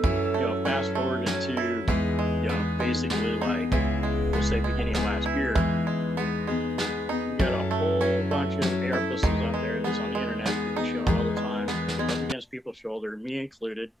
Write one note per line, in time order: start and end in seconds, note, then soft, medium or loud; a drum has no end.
0.00 1.84 F#2 medium
0.00 1.87 E3 medium
0.00 0.64 F#3 medium
0.00 0.10 D#4 medium
0.00 0.92 A4 medium
0.00 kick medium
0.00 closed hi-hat soft
0.04 0.65 C#4 medium
0.04 0.67 E4 medium
0.04 0.66 A4 loud
0.34 0.94 A3 medium
0.65 1.26 F#3 medium
0.65 1.25 C#4 medium
0.65 1.27 C#4 medium
0.65 1.28 E4 medium
0.65 1.28 A4 medium
0.65 closed hi-hat medium
0.95 1.94 A3 medium
1.26 1.88 F#3 medium
1.26 1.94 C#4 medium
1.26 1.89 C#4 medium
1.26 1.89 E4 medium
1.26 1.90 A4 medium
1.26 snare medium
1.26 closed hi-hat medium
1.57 2.97 E4 medium
1.88 3.69 E2 medium
1.88 2.55 E3 medium
1.88 3.71 E3 medium
1.88 2.49 G#3 medium
1.88 2.51 B3 medium
1.88 2.50 D#4 loud
1.88 2.52 G#4 medium
1.88 kick medium
1.88 closed hi-hat medium
2.19 2.80 G#3 medium
2.49 2.80 G#3 medium
2.49 3.11 B3 medium
2.49 2.81 B3 medium
2.49 2.82 D#4 medium
2.49 2.80 G#4 medium
2.49 closed hi-hat medium
2.80 4.03 G#3 medium
2.80 3.11 B3 soft
2.80 3.11 D#4 soft
2.80 3.11 G#4 medium
3.10 3.42 G#3 medium
3.10 4.33 B3 medium
3.10 3.42 B3 medium
3.10 3.42 D#4 medium
3.10 3.41 G#4 medium
3.10 snare medium
3.10 closed hi-hat medium
3.41 3.72 B3 soft
3.41 3.78 D#4 medium
3.41 3.73 D#4 medium
3.41 3.73 G#4 medium
3.71 5.53 C#2 medium
3.71 4.33 C#3 medium
3.71 5.54 E3 medium
3.71 4.34 G#3 medium
3.71 4.34 B3 medium
3.71 4.35 E4 medium
3.71 4.36 G#4 medium
3.71 kick medium
3.71 closed hi-hat medium
4.03 4.64 G#3 medium
4.33 4.94 G#3 medium
4.33 4.94 B3 medium
4.33 4.95 B3 medium
4.33 4.96 E4 medium
4.33 4.96 G#4 medium
4.33 closed hi-hat medium
4.64 5.62 G#3 medium
4.94 5.56 G#3 medium
4.94 5.63 B3 soft
4.94 5.56 B3 medium
4.94 5.57 E4 medium
4.94 5.58 G#4 medium
4.94 snare medium
4.94 closed hi-hat medium
5.26 6.66 E4 medium
5.55 7.36 E2 medium
5.55 7.38 E3 medium
5.55 6.22 E3 medium
5.55 6.16 G#3 medium
5.55 6.17 B3 medium
5.55 6.18 D#4 medium
5.55 6.19 G#4 medium
5.55 kick medium
5.55 closed hi-hat soft
5.87 6.46 G#3 medium
6.17 6.48 G#3 medium
6.17 6.77 B3 medium
6.17 6.49 B3 medium
6.17 6.48 D#4 medium
6.17 6.47 G#4 medium
6.17 closed hi-hat medium
6.47 7.46 G#3 medium
6.47 6.78 B3 soft
6.47 6.78 D#4 medium
6.47 6.79 G#4 medium
6.78 7.09 G#3 medium
6.78 7.46 B3 medium
6.78 7.10 B3 medium
6.78 7.09 D#4 medium
6.78 7.08 G#4 medium
6.78 snare medium
6.78 closed hi-hat medium
7.09 7.40 B3 soft
7.09 7.46 D#4 medium
7.09 7.40 D#4 soft
7.09 7.40 G#4 medium
7.39 9.20 F#2 medium
7.39 9.23 E3 medium
7.39 7.99 F#3 medium
7.39 8.00 C#4 medium
7.39 8.02 E4 medium
7.39 8.02 A4 loud
7.39 kick medium
7.39 closed hi-hat medium
7.71 8.30 A3 medium
8.00 8.61 F#3 medium
8.00 8.61 C#4 medium
8.00 8.62 C#4 medium
8.00 8.63 E4 medium
8.00 8.63 A4 medium
8.00 closed hi-hat medium
8.31 9.30 A3 medium
8.62 8.93 F#3 medium
8.62 9.30 C#4 medium
8.62 8.93 C#4 medium
8.62 8.92 E4 medium
8.62 8.91 A4 medium
8.62 snare medium
8.62 closed hi-hat medium
8.92 9.24 C#4 soft
8.92 10.33 E4 medium
8.92 9.24 E4 soft
8.92 9.23 A4 medium
9.23 11.03 E2 medium
9.23 11.06 D#3 medium
9.23 9.90 E3 medium
9.23 9.85 G#3 medium
9.23 9.86 B3 medium
9.23 9.86 D#4 medium
9.23 9.87 G#4 medium
9.23 kick medium
9.23 closed hi-hat soft
9.54 10.15 G#3 medium
9.84 10.46 G#3 medium
9.84 10.45 B3 medium
9.84 10.47 B3 medium
9.84 10.47 D#4 medium
9.84 10.48 G#4 medium
9.84 closed hi-hat medium
10.15 11.13 G#3 medium
10.46 10.77 G#3 medium
10.46 11.13 B3 medium
10.46 10.77 B3 medium
10.46 10.77 D#4 medium
10.46 10.75 G#4 medium
10.46 snare medium
10.46 closed hi-hat medium
10.77 11.07 B3 soft
10.77 11.14 D#4 medium
10.77 11.07 D#4 medium
10.77 11.07 G#4 medium
11.07 12.32 E2 medium
11.07 12.32 D#3 medium
11.07 11.69 E3 medium
11.07 11.67 G#3 medium
11.07 11.68 B3 loud
11.07 11.68 D#4 medium
11.07 11.70 G#4 medium
11.07 kick medium
11.07 closed hi-hat soft
11.37 11.98 G#3 medium
11.68 11.99 G#3 medium
11.68 12.30 B3 medium
11.68 12.00 B3 medium
11.68 11.98 D#4 medium
11.68 11.97 G#4 medium
11.68 snare medium
11.88 snare medium
11.98 12.32 G#3 medium
11.98 12.29 B3 soft
11.98 12.30 D#4 soft
11.98 12.30 G#4 medium
12.09 snare medium